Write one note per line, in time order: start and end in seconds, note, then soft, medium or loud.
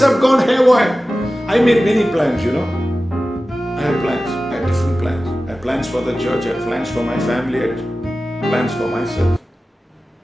0.00 0.43 F3 soft
0.00 0.43 A#3 soft
0.00 0.85 C4 medium
0.00 0.43 D#4 soft
0.00 0.44 G#4 medium
0.71 0.82 G#3 medium
0.71 0.83 C#4 medium
0.71 0.83 G4 medium
0.71 0.83 C5 medium
1.08 1.20 G#3 medium
1.08 1.20 C#4 medium
1.08 1.20 G4 medium
1.08 1.21 C5 medium
1.20 2.31 A#1 medium
1.20 1.62 D#4 medium
1.60 1.82 D#3 medium
1.60 1.82 G#3 soft
1.60 1.82 C#4 medium
1.60 1.83 F4 medium
1.60 1.99 G4 loud
1.98 2.13 F4 medium
2.15 2.26 C#4 medium
2.24 2.99 D#4 medium
2.35 3.19 F2 medium
2.72 2.95 F3 medium
2.72 2.95 A#3 soft
2.72 2.96 D#4 soft
2.72 2.96 G4 medium
3.11 3.33 G3 medium
3.11 3.33 C4 medium
3.11 3.34 F4 medium
3.11 3.34 G#4 medium
3.23 3.35 D#2 medium
3.36 3.48 A1 medium
3.49 4.58 A#1 medium
3.49 3.91 F4 medium
3.86 4.09 G3 medium
3.86 4.09 C4 medium
3.86 4.09 F4 medium
3.86 4.28 G4 loud
3.86 4.10 G#4 medium
4.24 4.47 G3 medium
4.24 4.47 C4 soft
4.24 4.47 F4 medium
4.24 4.53 F4 medium
4.24 4.47 G#4 medium
4.52 4.63 C#4 medium
4.62 5.72 F1 medium
4.62 5.20 C4 medium
4.62 4.98 C4 medium
4.62 5.21 F4 medium
4.62 5.20 G4 medium
4.62 5.21 G#4 medium
5.25 5.37 F3 soft
5.25 5.37 A#3 soft
5.25 5.37 D#4 medium
5.25 5.38 G4 medium
5.76 6.86 A#1 medium
5.76 6.17 D#4 medium
6.13 6.36 F3 medium
6.13 6.36 A#3 soft
6.13 6.37 D#4 medium
6.13 6.37 G4 medium
6.13 6.53 G4 loud
6.54 6.80 F4 medium
6.79 7.53 D#4 medium
6.90 7.99 A#1 medium
7.14 7.26 D#3 medium
7.14 7.26 G#3 medium
7.14 7.27 C#4 medium
7.14 7.27 F4 medium
7.52 8.01 F3 medium
7.52 8.01 A#3 soft
7.52 8.01 D#4 soft
7.52 8.02 G4 medium
8.03 9.13 A#1 medium
8.03 8.39 D#4 medium
8.41 8.63 D#3 medium
8.41 8.64 G#3 medium
8.41 8.64 C#4 medium
8.41 8.64 F4 medium
8.41 8.70 G4 loud
8.69 9.09 F4 loud
9.08 9.22 D#4 medium
9.17 9.36 F1 medium
9.17 9.36 F3 medium
9.17 9.36 A#3 medium
9.17 9.36 D#4 medium
9.17 9.36 F4 medium
9.17 9.36 G4 medium